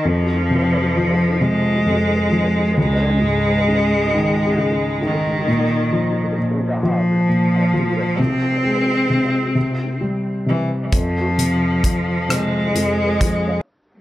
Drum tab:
HH |------|------|------|------|
SD |------|------|------|------|
BD |------|------|------|------|

HH |xxxxxx|
SD |---r--|
BD |o-o--o|